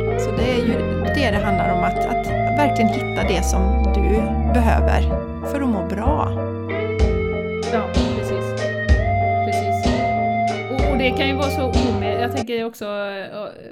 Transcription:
0.00 0.34 A1 medium
0.00 3.17 A3 medium
0.00 3.18 G4 medium
0.00 0.11 A4 medium
0.00 3.18 D#5 medium
0.07 0.30 G4 medium
0.07 0.30 A4 soft
0.07 0.30 F5 medium
0.11 0.58 C5 medium
0.37 1.29 F1 medium
0.37 0.62 G4 soft
0.37 0.62 A4 soft
0.37 0.62 D#5 medium
0.58 0.72 A#4 medium
0.69 0.93 G4 soft
0.69 0.93 A4 soft
0.69 1.00 C5 medium
0.69 0.93 D#5 medium
1.01 1.25 G4 soft
1.01 1.25 A4 soft
1.01 1.35 D#5 medium
1.01 1.25 F5 medium
1.32 2.24 G1 medium
1.32 1.56 G4 soft
1.32 1.56 A4 soft
1.32 1.56 D5 medium
1.36 2.25 F5 medium
1.63 1.87 G4 soft
1.63 1.87 A4 soft
1.63 1.88 D#5 medium
1.95 2.19 G4 soft
1.95 2.19 A4 soft
1.95 2.19 D#5 medium
2.26 3.18 A1 medium
2.26 2.50 G4 soft
2.26 2.51 A4 soft
2.26 2.51 F5 medium
2.26 2.87 F5 medium
2.59 2.82 G4 soft
2.59 2.82 A4 soft
2.59 2.83 C5 medium
2.90 3.13 G4 soft
2.90 3.14 A4 soft
2.90 3.14 D#5 medium
2.90 3.24 F#5 medium
3.20 4.13 C2 medium
3.20 3.52 B3 medium
3.20 3.45 E4 medium
3.20 3.52 F4 soft
3.20 3.45 A#4 medium
3.20 3.46 D5 medium
3.20 3.52 D#5 medium
3.25 4.45 G5 medium
3.50 6.95 A#3 medium
3.50 6.95 E4 medium
3.50 3.77 E4 soft
3.50 6.95 D5 medium
3.54 3.77 A#4 soft
3.54 3.77 C5 soft
3.83 4.07 E4 soft
3.83 4.08 A#4 soft
3.83 4.08 D5 medium
4.15 5.08 D2 medium
4.15 4.39 E4 medium
4.15 4.39 A#4 medium
4.15 4.40 D5 medium
4.45 4.70 E4 medium
4.45 4.71 A#4 medium
4.45 4.71 D5 medium
4.45 5.08 F5 medium
4.78 5.02 E4 medium
4.78 5.02 A#4 medium
4.78 5.03 E5 medium
5.09 6.03 E2 medium
5.09 5.33 E4 medium
5.09 5.34 A#4 medium
5.09 5.34 D5 medium
5.42 5.65 E4 medium
5.42 5.66 A#4 soft
5.42 5.66 D5 medium
5.73 5.97 E4 medium
5.73 5.97 A#4 medium
5.73 5.97 E5 medium
6.04 6.97 G2 medium
6.04 6.28 E4 medium
6.04 6.29 A#4 medium
6.04 6.29 D5 medium
6.35 6.60 E4 medium
6.35 6.60 A#4 medium
6.35 6.60 D5 medium
6.67 6.91 E4 soft
6.67 7.60 A4 medium
6.67 6.92 A#4 soft
6.67 6.92 E5 medium
6.98 7.91 F2 medium
6.98 10.74 A3 medium
6.98 10.74 G4 medium
6.98 7.24 G4 medium
6.98 7.24 A4 medium
6.98 10.74 D#5 medium
6.98 7.24 D#5 medium
6.98 kick medium
6.98 closed hi-hat medium
7.32 7.55 G4 soft
7.32 7.55 A4 soft
7.32 7.56 D#5 medium
7.62 7.86 G4 soft
7.62 7.87 A4 soft
7.62 8.28 C5 medium
7.62 7.87 F5 medium
7.62 closed hi-hat medium
7.94 8.87 A2 medium
7.94 8.18 G4 soft
7.94 8.18 A4 soft
7.94 8.19 D#5 medium
7.94 snare medium
7.94 closed hi-hat medium
8.26 8.50 G4 soft
8.26 8.50 A4 soft
8.26 8.60 C5 medium
8.26 8.50 D#5 medium
8.57 8.82 G4 soft
8.57 8.82 A4 soft
8.57 8.82 D#5 medium
8.57 closed hi-hat medium
8.61 8.92 D#5 medium
8.88 9.81 G2 medium
8.88 9.13 G4 soft
8.88 9.13 A4 soft
8.88 9.14 D#5 soft
8.88 kick loud
8.88 closed hi-hat medium
8.94 9.86 F5 medium
9.20 9.44 G4 soft
9.20 9.44 A4 soft
9.20 9.45 D#5 medium
9.52 9.76 G4 medium
9.52 9.76 A4 soft
9.52 9.76 D#5 medium
9.52 closed hi-hat medium
9.83 10.76 A2 medium
9.83 10.08 G4 soft
9.83 10.08 A4 soft
9.83 10.08 C5 medium
9.83 snare medium
9.83 closed hi-hat medium
9.88 10.51 F5 medium
10.16 10.39 G4 soft
10.16 10.40 A4 soft
10.16 10.40 D#5 medium
10.47 10.71 G4 soft
10.47 10.72 A4 soft
10.47 10.72 D#5 medium
10.47 closed hi-hat medium
10.51 10.79 F#5 medium
10.77 11.70 F2 medium
10.77 12.43 G3 medium
10.77 12.43 G4 medium
10.77 11.02 G4 medium
10.77 11.03 A4 soft
10.77 11.03 D5 medium
10.77 12.43 D#5 medium
10.77 kick medium
10.77 closed hi-hat medium
10.84 12.04 G5 medium
11.10 11.34 G4 soft
11.10 11.34 A4 soft
11.10 11.34 C5 soft
11.41 11.65 G4 soft
11.41 11.66 A4 soft
11.41 11.66 D#5 medium
11.41 closed hi-hat medium
11.73 12.43 G2 medium
11.73 11.97 G4 medium
11.73 11.97 A4 medium
11.73 11.98 D#5 medium
11.73 snare medium
11.73 closed hi-hat medium
12.04 12.28 G4 medium
12.04 12.28 A4 medium
12.04 12.29 D#5 medium
12.04 12.43 F5 medium
12.36 12.43 G4 medium
12.36 12.43 A4 soft
12.36 12.43 D#5 medium
12.36 closed hi-hat medium

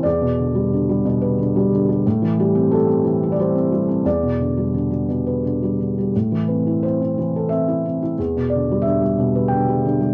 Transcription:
0.03 2.02 E2 soft
0.03 1.01 D5 medium
0.21 1.04 B2 soft
0.39 0.72 D3 soft
0.55 0.88 G3 soft
0.73 1.37 D3 soft
0.89 1.54 G3 soft
1.05 2.03 B2 soft
1.22 2.03 B4 soft
1.39 1.71 D3 soft
1.56 1.88 G3 soft
1.73 2.05 D3 soft
1.89 2.05 G3 soft
2.06 4.02 A2 soft
2.22 3.03 E3 soft
2.39 2.71 G3 soft
2.39 2.73 G4 medium
2.55 2.87 C4 soft
2.72 3.38 G3 soft
2.72 3.33 A4 medium
2.88 3.54 C4 soft
3.05 4.02 E3 soft
3.23 4.04 E4 soft
3.32 3.38 D5 soft
3.39 3.71 G3 soft
3.39 4.03 C5 medium
3.55 3.87 C4 soft
3.72 4.05 G3 soft
3.89 4.05 C4 soft
4.05 6.10 E2 soft
4.05 5.05 D5 medium
4.23 5.07 B2 soft
4.40 4.73 D3 soft
4.58 4.90 G3 soft
4.74 5.43 D3 soft
4.91 5.61 G3 soft
5.09 6.11 B2 soft
5.27 6.12 B4 soft
5.45 5.79 D3 soft
5.63 5.97 G3 soft
5.80 6.14 D3 soft
5.98 6.15 G3 soft
6.16 8.16 A2 soft
6.32 7.16 E3 soft
6.48 6.84 C4 soft
6.48 6.84 B4 soft
6.67 7.00 E4 soft
6.83 7.50 C4 soft
6.83 7.47 C5 soft
7.02 7.66 E4 soft
7.18 8.16 E3 soft
7.36 8.17 A4 soft
7.49 7.84 C4 soft
7.49 8.14 E5 medium
7.68 8.01 E4 soft
7.86 8.18 C4 soft
8.03 8.19 E4 soft
8.18 10.14 E2 soft
8.37 9.17 B2 soft
8.50 8.85 D5 soft
8.55 8.84 D3 soft
8.71 9.01 G3 soft
8.82 9.52 E5 medium
8.86 9.50 D3 soft
9.02 9.67 G3 soft
9.19 10.14 B2 soft
9.35 10.14 B4 soft
9.48 9.84 D3 soft
9.48 10.12 G5 medium
9.68 9.99 G3 soft
9.85 10.14 D3 soft
10.01 10.14 G3 soft

